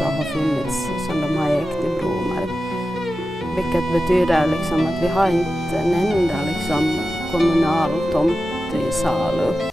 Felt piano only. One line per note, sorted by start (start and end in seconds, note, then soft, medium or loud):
0.00 0.59 C#2 soft
0.00 0.66 A2 soft
0.00 0.20 C#3 soft
0.00 0.60 A3 soft
0.00 0.66 E4 soft
0.00 0.61 A4 soft
0.20 0.63 C#3 soft
0.42 0.64 C#4 soft
0.65 2.44 B2 soft
0.88 2.01 F#3 soft
1.10 1.56 E4 soft
1.34 1.78 F#4 soft
1.57 2.46 E4 soft
1.79 2.25 F#4 soft
2.02 2.47 F#3 soft
2.26 2.48 F#4 soft
2.48 3.38 B2 soft
2.71 3.39 F#3 soft
2.94 3.39 B3 soft
3.18 3.40 F#4 soft
3.41 6.07 E2 soft
3.64 4.78 B2 soft
3.88 4.33 E3 soft
4.11 5.44 B3 soft
4.34 5.23 E3 soft
4.57 5.89 G3 soft
4.80 6.07 B2 soft
5.03 6.08 G4 soft
5.24 5.67 E3 soft
5.46 6.09 B3 soft
5.68 6.10 E3 soft
5.91 6.11 G3 soft
6.12 8.69 F#2 soft
6.33 7.40 F#3 soft
6.55 6.97 A3 soft
6.76 7.62 F#4 soft
6.98 7.84 A3 soft
7.20 8.50 C4 soft
7.42 8.69 F#3 soft
7.64 8.06 F#4 soft
7.86 8.28 A3 soft
8.08 8.71 F#4 soft
8.29 8.71 A3 soft
8.51 8.72 C4 soft
8.73 9.70 A2 soft
8.95 9.70 E3 soft
9.18 9.61 C4 soft
9.39 9.70 A4 soft
9.62 9.70 C4 soft